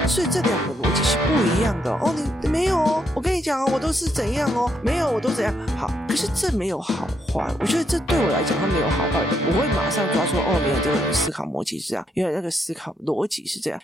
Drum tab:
HH |o---o---o-------|x-x-x-x-x-x-x-x-|x-x-x-x-x-x-x-x-|x-x-x-x-x-x-x-x-|
SD |----o--------oo-|----o-------o---|----o-------o---|----o-------o---|
BD |o-------o-o-o--o|o-----o-o-o---o-|o-----o-o-o---o-|o-----o-o-o---o-|

HH |x-x-x-x-x-x-x-x-|x-x-x-x-x-x-x-x-|x-x-x-x-x-x-x-x-|
SD |----o-------o---|----o-------o---|----o-------o---|
BD |o-----o-o-o---o-|o-----o-o-o---o-|o-----o-o-o---o-|